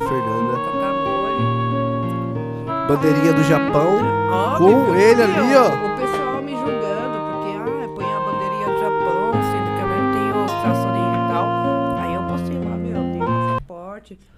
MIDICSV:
0, 0, Header, 1, 3, 480
1, 0, Start_track
1, 0, Tempo, 660066
1, 41, Time_signature, 4, 2, 24, 8
1, 9879, End_track
2, 0, Start_track
2, 0, Title_t, "Cor anglais"
2, 0, Program_c, 0, 69
2, 43, Note_on_c, 0, 72, 76
2, 406, Note_on_c, 0, 73, 85
2, 417, Note_off_c, 0, 72, 0
2, 1716, Note_off_c, 0, 73, 0
2, 1947, Note_on_c, 0, 64, 64
2, 2151, Note_on_c, 0, 60, 50
2, 2162, Note_off_c, 0, 64, 0
2, 2193, Note_on_c, 0, 61, 74
2, 2204, Note_off_c, 0, 60, 0
2, 2684, Note_on_c, 0, 68, 72
2, 2694, Note_off_c, 0, 61, 0
2, 2926, Note_on_c, 0, 70, 83
2, 2937, Note_off_c, 0, 68, 0
2, 3248, Note_on_c, 0, 72, 73
2, 3259, Note_off_c, 0, 70, 0
2, 3404, Note_on_c, 0, 70, 78
2, 3414, Note_off_c, 0, 72, 0
2, 3717, Note_on_c, 0, 68, 81
2, 3728, Note_off_c, 0, 70, 0
2, 4358, Note_off_c, 0, 68, 0
2, 4370, Note_on_c, 0, 67, 67
2, 4663, Note_off_c, 0, 67, 0
2, 4731, Note_on_c, 0, 63, 58
2, 5546, Note_off_c, 0, 63, 0
2, 5832, Note_on_c, 0, 72, 74
2, 6307, Note_on_c, 0, 70, 74
2, 6318, Note_off_c, 0, 72, 0
2, 6776, Note_off_c, 0, 70, 0
2, 6781, Note_on_c, 0, 68, 82
2, 7152, Note_on_c, 0, 67, 70
2, 7163, Note_off_c, 0, 68, 0
2, 7503, Note_off_c, 0, 67, 0
2, 7507, Note_on_c, 0, 68, 74
2, 7625, Note_on_c, 0, 65, 74
2, 7635, Note_off_c, 0, 68, 0
2, 9052, Note_off_c, 0, 65, 0
2, 9603, Note_on_c, 0, 70, 65
2, 9647, Note_on_c, 0, 72, 93
2, 9658, Note_off_c, 0, 70, 0
2, 9879, Note_off_c, 0, 72, 0
2, 9879, End_track
3, 0, Start_track
3, 0, Title_t, "Nylon-string guitar"
3, 0, Program_c, 1, 24
3, 0, Note_on_c, 1, 63, 52
3, 43, Note_on_c, 1, 51, 56
3, 287, Note_on_c, 1, 58, 43
3, 529, Note_off_c, 1, 63, 0
3, 532, Note_on_c, 1, 61, 51
3, 768, Note_on_c, 1, 67, 53
3, 1000, Note_on_c, 1, 46, 52
3, 1233, Note_off_c, 1, 61, 0
3, 1242, Note_on_c, 1, 61, 41
3, 1470, Note_off_c, 1, 51, 0
3, 1473, Note_on_c, 1, 53, 45
3, 1706, Note_off_c, 1, 53, 0
3, 1709, Note_on_c, 1, 51, 44
3, 1927, Note_off_c, 1, 58, 0
3, 1927, Note_off_c, 1, 61, 0
3, 1929, Note_off_c, 1, 67, 0
3, 1938, Note_off_c, 1, 46, 0
3, 1941, Note_on_c, 1, 49, 57
3, 1950, Note_off_c, 1, 51, 0
3, 2185, Note_on_c, 1, 52, 46
3, 2186, Note_off_c, 1, 49, 0
3, 2437, Note_on_c, 1, 56, 51
3, 2672, Note_on_c, 1, 63, 45
3, 2908, Note_on_c, 1, 44, 56
3, 3149, Note_off_c, 1, 56, 0
3, 3157, Note_on_c, 1, 56, 41
3, 3399, Note_on_c, 1, 48, 51
3, 3637, Note_off_c, 1, 48, 0
3, 3639, Note_on_c, 1, 49, 46
3, 3842, Note_off_c, 1, 52, 0
3, 3844, Note_off_c, 1, 44, 0
3, 3866, Note_off_c, 1, 56, 0
3, 3871, Note_on_c, 1, 51, 60
3, 3876, Note_on_c, 1, 56, 49
3, 3878, Note_off_c, 1, 49, 0
3, 3880, Note_off_c, 1, 63, 0
3, 3883, Note_on_c, 1, 63, 46
3, 4111, Note_off_c, 1, 56, 0
3, 4119, Note_on_c, 1, 56, 50
3, 4356, Note_off_c, 1, 63, 0
3, 4365, Note_on_c, 1, 63, 45
3, 4598, Note_off_c, 1, 63, 0
3, 4607, Note_on_c, 1, 63, 49
3, 4815, Note_off_c, 1, 63, 0
3, 4831, Note_off_c, 1, 51, 0
3, 4840, Note_on_c, 1, 51, 57
3, 4841, Note_off_c, 1, 56, 0
3, 4844, Note_on_c, 1, 63, 51
3, 4851, Note_on_c, 1, 67, 53
3, 4854, Note_on_c, 1, 70, 50
3, 5075, Note_off_c, 1, 63, 0
3, 5083, Note_on_c, 1, 63, 45
3, 5320, Note_off_c, 1, 67, 0
3, 5329, Note_on_c, 1, 67, 42
3, 5565, Note_off_c, 1, 70, 0
3, 5574, Note_on_c, 1, 70, 44
3, 5784, Note_off_c, 1, 63, 0
3, 5785, Note_off_c, 1, 67, 0
3, 5786, Note_off_c, 1, 70, 0
3, 5808, Note_off_c, 1, 51, 0
3, 5817, Note_on_c, 1, 51, 63
3, 6053, Note_on_c, 1, 63, 43
3, 6300, Note_on_c, 1, 67, 46
3, 6537, Note_off_c, 1, 67, 0
3, 6546, Note_on_c, 1, 67, 48
3, 6748, Note_off_c, 1, 63, 0
3, 6753, Note_off_c, 1, 67, 0
3, 6775, Note_off_c, 1, 51, 0
3, 6780, Note_on_c, 1, 44, 64
3, 6784, Note_on_c, 1, 51, 51
3, 6789, Note_on_c, 1, 60, 49
3, 6795, Note_on_c, 1, 63, 60
3, 7011, Note_off_c, 1, 51, 0
3, 7020, Note_on_c, 1, 51, 49
3, 7247, Note_off_c, 1, 60, 0
3, 7256, Note_on_c, 1, 60, 54
3, 7491, Note_off_c, 1, 60, 0
3, 7497, Note_off_c, 1, 63, 0
3, 7500, Note_on_c, 1, 60, 50
3, 7619, Note_off_c, 1, 60, 0
3, 7619, Note_on_c, 1, 63, 38
3, 7712, Note_off_c, 1, 44, 0
3, 7737, Note_on_c, 1, 46, 64
3, 7739, Note_off_c, 1, 51, 0
3, 7739, Note_off_c, 1, 63, 0
3, 7742, Note_on_c, 1, 53, 51
3, 7750, Note_on_c, 1, 58, 49
3, 7753, Note_on_c, 1, 61, 55
3, 7981, Note_off_c, 1, 53, 0
3, 7984, Note_on_c, 1, 53, 47
3, 8215, Note_off_c, 1, 58, 0
3, 8224, Note_on_c, 1, 58, 48
3, 8456, Note_off_c, 1, 61, 0
3, 8465, Note_on_c, 1, 61, 51
3, 8668, Note_off_c, 1, 58, 0
3, 8669, Note_off_c, 1, 61, 0
3, 8692, Note_off_c, 1, 46, 0
3, 8702, Note_on_c, 1, 41, 61
3, 8929, Note_off_c, 1, 53, 0
3, 8932, Note_on_c, 1, 53, 54
3, 9179, Note_on_c, 1, 56, 52
3, 9416, Note_on_c, 1, 60, 44
3, 9616, Note_off_c, 1, 53, 0
3, 9646, Note_on_c, 1, 46, 63
3, 9648, Note_off_c, 1, 41, 0
3, 9649, Note_off_c, 1, 56, 0
3, 9649, Note_off_c, 1, 60, 0
3, 9879, Note_off_c, 1, 46, 0
3, 9879, End_track
0, 0, End_of_file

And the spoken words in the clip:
Fernanda. Tocar mole. Bandeirinha do Japão. Óbvio, Com ele ali, ó. O pessoal me julgando, porque, ah, põe a bandeirinha do Japão, sendo que eu nem tenho os traços oriental. Aí eu postei lá, meu, eu tenho passaporte.